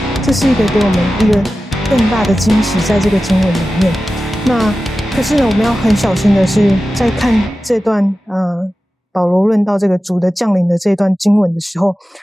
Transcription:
0.00 0.14 B0 medium
0.00 0.15 B1 loud
0.00 0.15 F#2 loud
0.00 0.15 B2 loud
0.15 0.40 B0 medium
0.15 0.37 B1 medium
0.15 0.37 F#2 medium
0.15 kick loud
0.29 kick medium
0.41 0.66 E1 medium
0.41 0.68 E2 medium
0.41 0.69 B2 loud
0.41 0.69 E3 loud
0.41 snare loud
0.41 crash medium
0.68 0.92 B0 loud
0.68 0.94 B1 medium
0.68 0.94 F#2 medium
0.68 0.95 B2 medium
0.68 kick medium
0.81 kick medium
0.93 1.18 B0 loud
0.93 1.21 B1 loud
0.93 1.21 F#2 loud
0.93 kick medium
0.93 crash medium
0.97 1.21 B2 loud
1.20 1.45 B0 medium
1.20 1.42 B1 medium
1.20 1.43 F#2 medium
1.20 kick medium
1.33 kick medium
1.45 snare loud
1.45 crash medium
1.72 1.96 G1 medium
1.72 1.98 G2 loud
1.72 1.98 D3 loud
1.72 1.98 G3 loud
1.72 kick loud
1.86 kick medium
1.98 2.23 B0 medium
1.98 2.23 B1 medium
1.98 2.24 F#2 loud
1.98 2.24 B2 loud
1.98 kick loud
1.98 crash medium
2.24 2.49 B0 medium
2.24 2.45 B1 medium
2.24 2.46 F#2 medium
2.24 kick medium
2.38 kick medium
2.49 2.75 F#1 loud
2.49 2.77 F#2 loud
2.49 2.77 C#3 loud
2.49 snare loud
2.49 crash medium
2.53 2.77 F#3 loud
2.76 3.01 E1 loud
2.76 3.02 E2 medium
2.76 3.03 B2 medium
2.76 3.03 E3 medium
2.76 snare medium
2.90 floor tom loud
3.03 3.22 D1 medium
3.03 4.85 D2 medium
3.03 4.86 A2 medium
3.03 kick medium
3.03 open hi-hat medium
3.07 4.84 D3 medium
3.30 3.48 D1 medium
3.30 kick medium
3.30 open hi-hat medium
3.43 kick medium
3.55 3.74 C1 medium
3.55 snare loud
3.55 open hi-hat medium
3.81 4.00 D1 medium
3.81 kick medium
3.81 open hi-hat medium
3.95 kick medium
4.08 4.26 D1 medium
4.08 kick loud
4.08 open hi-hat medium
4.33 4.52 A1 medium
4.33 kick medium
4.33 open hi-hat medium
4.47 kick medium
4.59 4.78 C1 medium
4.59 snare loud
4.59 open hi-hat medium
4.85 5.05 D1 medium
4.85 5.11 D2 medium
4.85 5.11 A2 medium
4.85 5.10 D3 medium
4.85 kick medium
4.85 open hi-hat medium
4.99 kick medium
5.11 5.31 C1 medium
5.11 6.94 C2 medium
5.11 6.94 G2 loud
5.11 6.93 C3 medium
5.11 kick medium
5.11 open hi-hat medium
5.38 5.57 C1 medium
5.38 kick medium
5.38 open hi-hat medium
5.51 kick medium
5.64 5.83 C1 medium
5.64 snare loud
5.64 open hi-hat medium
5.90 6.09 C1 medium
5.90 kick medium
5.90 open hi-hat soft
6.03 kick medium
6.16 6.35 C1 medium
6.16 kick medium
6.16 snare medium
6.42 6.61 A1 medium
6.42 high tom medium
6.56 high tom medium
6.68 6.87 C1 medium
6.68 mid tom medium
6.95 7.14 C1 medium
6.95 7.20 C2 soft
6.95 7.20 G2 medium
6.95 7.20 C3 medium
6.95 floor tom medium
7.08 floor tom medium
7.20 7.46 B0 medium
7.20 7.42 B1 medium
7.20 7.42 F#2 medium
7.20 7.43 B2 loud
7.20 kick medium
7.20 crash medium

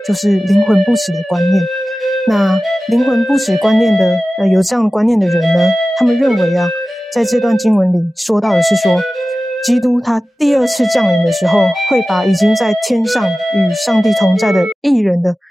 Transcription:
0.02 1.34 D5 loud
1.32 1.98 C5 medium
1.98 2.28 C5 medium
2.30 2.60 D5 medium
2.62 2.78 E5 medium
2.79 2.98 D5 medium
2.97 3.44 C5 medium
3.45 3.59 D5 medium
3.62 4.54 E5 medium
5.20 5.42 C5 medium
5.20 5.24 D5 medium
5.40 5.56 E5 medium
5.56 6.01 E5 medium
6.05 6.20 D5 medium
6.21 6.29 C5 medium
6.28 6.37 A4 medium
6.35 6.53 C5 medium
6.55 6.88 C5 medium
6.86 7.18 D5 medium
7.20 7.64 C5 medium
8.42 8.49 G5 medium
8.47 8.79 E5 loud
8.80 8.97 E5 loud
8.95 9.14 B4 medium
9.13 9.78 C5 medium
10.44 10.59 C5 medium
10.60 10.75 E5 medium
10.78 11.22 E5 loud
11.25 11.44 D5 medium
11.42 11.73 E5 loud
11.73 12.04 G5 loud
12.06 12.36 D5 loud
12.38 12.83 E5 loud
13.04 13.19 B4 medium
13.20 13.35 E5 medium
13.37 13.70 E5 medium
13.68 13.87 D5 medium
13.85 14.01 E5 medium
14.02 14.31 E5 medium
14.35 14.72 A4 medium

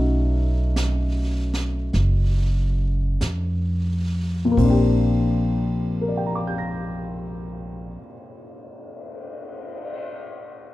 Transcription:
0.00 1.89 B1 medium
0.00 4.55 A3 soft
0.00 4.56 C#4 soft
0.00 4.57 D#4 soft
0.00 4.58 F#4 soft
0.00 4.58 E5 soft
0.76 brush sweep soft
0.76 snare soft
0.76 hi-hat pedal soft
1.54 snare soft
1.93 3.16 F#1 medium
1.93 brush sweep soft
1.93 snare soft
3.21 4.53 F2 medium
3.21 brush sweep soft
3.21 snare soft
3.21 hi-hat pedal soft
4.45 7.87 A#2 medium
4.52 7.94 A#3 soft
4.57 7.95 A#1 medium
4.57 8.00 C4 soft
4.57 kick soft
4.57 ride soft
4.64 8.06 D4 soft
4.70 8.12 G4 medium
5.54 cymbal swell soft
6.01 9.40 A#4 soft
6.08 9.46 D5 soft
6.17 9.56 G5 soft
6.26 9.65 A#5 soft
6.35 9.74 D6 soft
6.47 9.85 G6 soft
6.58 9.96 A#6 soft

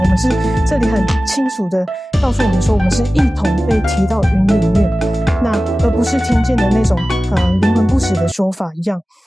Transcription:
0.02 1.05 A1 medium
0.02 0.08 A5 medium
0.02 kick loud
0.02 closed hi-hat medium
0.10 0.16 A5 medium
0.17 0.23 A5 medium
0.24 0.31 A5 medium
0.30 0.39 C4 medium
0.30 0.39 E4 medium
0.30 0.39 A4 medium
0.30 0.37 A5 medium
0.30 cross-stick medium
0.30 closed hi-hat medium
0.38 0.45 A5 medium
0.44 0.68 C4 medium
0.44 0.68 E4 medium
0.44 0.68 A4 medium
0.44 0.53 A5 medium
0.44 closed hi-hat medium
0.44 high conga medium
0.54 0.61 A5 medium
0.54 kick medium
0.54 closed hi-hat medium
0.62 0.68 A5 medium
0.69 0.76 A5 medium
0.77 0.84 A5 medium
0.83 1.10 C4 medium
0.83 1.10 E4 medium
0.83 1.10 A4 medium
0.83 0.91 A5 medium
0.83 cross-stick medium
0.83 closed hi-hat medium
0.83 low conga medium
0.93 0.98 A5 medium
0.93 closed hi-hat medium
0.97 1.06 A5 medium
0.97 high conga medium
1.07 1.13 A5 medium
1.07 kick loud
1.07 clap medium
1.15 1.21 A5 medium
1.23 1.28 A5 medium
1.30 1.36 A5 medium
1.39 1.45 A5 medium
1.46 1.52 A5 medium
1.88 2.12 E5 medium
2.13 3.19 G1 medium
2.13 2.41 D5 medium
2.13 kick loud
2.13 closed hi-hat medium
2.13 crash loud
2.39 2.48 B3 medium
2.39 2.48 D4 medium
2.39 2.48 G4 medium
2.39 2.80 A5 medium
2.39 cross-stick medium
2.39 closed hi-hat medium
2.52 2.77 B3 medium
2.52 2.77 D4 medium
2.52 2.77 G4 medium
2.52 closed hi-hat medium
2.66 kick medium
2.66 closed hi-hat medium
2.80 3.18 G5 medium
2.91 3.23 B3 medium
2.91 3.24 D4 medium
2.91 3.24 G4 medium
2.91 cross-stick medium
2.91 closed hi-hat medium
3.05 closed hi-hat medium
3.18 4.19 D2 medium
3.18 3.31 G5 medium
3.18 kick loud
3.18 cross-stick medium
3.18 closed hi-hat medium
3.44 3.53 B3 medium
3.44 3.53 D4 medium
3.44 3.53 E4 medium
3.44 3.72 A5 medium
3.44 cross-stick medium
3.44 closed hi-hat medium
3.58 3.74 B3 medium
3.58 3.74 D4 medium
3.58 3.74 F4 medium
3.58 closed hi-hat medium
3.71 3.85 G5 medium
3.71 kick medium
3.71 closed hi-hat medium
3.84 4.23 B3 medium
3.84 4.23 D4 medium
3.84 4.24 G4 medium
3.84 4.21 F5 medium
3.97 closed hi-hat medium
4.10 closed hi-hat medium
4.23 5.28 A1 medium
4.23 4.51 G5 medium
4.23 kick loud
4.23 closed hi-hat medium
4.48 4.57 C#4 medium
4.48 4.57 E4 medium
4.48 4.57 A4 medium
4.48 4.75 E5 medium
4.48 cross-stick medium
4.48 closed hi-hat medium
4.62 4.86 C#4 medium
4.62 4.86 E4 medium
4.62 4.86 A4 medium
4.62 closed hi-hat medium
4.75 4.83 E5 medium
4.75 kick medium
4.75 closed hi-hat medium
4.84 4.91 E5 medium
4.92 4.98 E5 medium
4.99 5.33 C#4 medium
4.99 5.33 E4 medium
4.99 5.33 A4 medium
4.99 5.06 E5 medium
4.99 cross-stick medium
4.99 closed hi-hat medium
5.07 5.12 E5 medium
5.14 5.20 E5 medium
5.14 closed hi-hat medium
5.22 5.27 E5 medium
5.27 6.29 E2 medium
5.27 5.35 E5 medium
5.27 kick loud
5.27 cross-stick medium
5.27 closed hi-hat medium
5.36 5.43 E5 medium
5.44 5.50 E5 medium
5.52 5.62 C#4 medium
5.52 5.62 E4 medium
5.52 5.62 A4 medium
5.52 5.58 E5 medium
5.52 cross-stick medium
5.52 closed hi-hat medium
5.59 5.65 E5 medium
5.66 5.83 C#4 medium
5.66 5.83 E4 medium
5.66 5.83 G4 medium
5.66 5.73 E5 medium
5.66 closed hi-hat medium
5.74 5.80 E5 medium
5.79 5.87 E5 medium
5.79 kick medium
5.79 closed hi-hat medium
5.88 5.96 E5 medium
5.93 6.32 C#4 medium
5.93 6.33 E4 medium
5.93 6.33 A4 medium
6.06 6.13 F#5 medium
6.06 closed hi-hat medium
6.14 6.19 F#5 medium
6.19 6.28 F#5 medium
6.19 closed hi-hat medium
6.29 7.37 B1 medium
6.29 6.34 F#5 medium
6.29 kick loud
6.29 closed hi-hat medium
6.36 6.43 F#5 medium
6.44 6.52 F#5 medium
6.58 6.67 B3 medium
6.58 6.67 D#4 medium
6.58 6.67 F#4 medium
6.58 6.95 A5 loud
6.58 cross-stick medium
6.58 closed hi-hat medium
6.71 6.95 B3 medium
6.71 6.95 D#4 medium
6.71 6.95 F#4 medium
6.71 closed hi-hat medium
6.84 kick medium
6.84 closed hi-hat medium
6.97 7.11 B5 loud
7.10 7.42 B3 medium
7.10 7.42 D#4 medium
7.10 7.42 F#4 medium
7.10 7.37 C#6 loud
7.10 cross-stick medium
7.10 closed hi-hat medium
7.24 closed hi-hat medium
7.37 8.32 F#2 medium
7.37 7.64 B5 loud
7.37 kick loud
7.37 cross-stick medium
7.37 closed hi-hat medium
7.62 7.71 B3 medium
7.62 7.71 D#4 medium
7.62 7.71 F#4 medium
7.62 8.00 A5 loud
7.62 cross-stick medium
7.62 closed hi-hat medium
7.75 7.92 B3 medium
7.75 7.92 D#4 medium
7.75 7.92 F#4 medium
7.75 closed hi-hat medium
7.89 kick medium
7.89 closed hi-hat medium
8.01 8.32 B3 medium
8.01 8.32 D#4 medium
8.01 8.32 F#4 medium
8.01 8.16 F#5 medium
8.15 8.24 E5 medium
8.15 closed hi-hat medium
8.25 8.31 E5 medium
8.25 closed hi-hat medium

